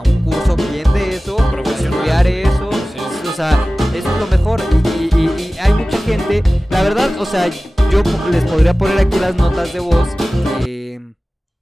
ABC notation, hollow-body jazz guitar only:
X:1
M:4/4
L:1/16
Q:1/4=113
K:Bbmix
V:1 name="Hollow-body jazz guitar"
z2 [A,DG] z [A,DA] z2 [A,DG] z2 [A,DG] [A,DG] z2 [A,DG] z | z2 [A,DG] z [A,DA] z2 [A,DG] z2 [A,DG] [A,DG] z2 [A,DG]2 | z2 [A,EG]2 [A,EA] z2 [A,EG] z3 [A,EG]2 z [A,EG]2 | z2 [A,EG]2 [A,EA]2 z [A,EG] z2 [A,EG] [A,EG] z2 [A,EG]2 |
z2 [A,DG]2 [A,DA] z2 [A,DG] z2 [A,DG] [A,DG] z2 [A,DG] z |]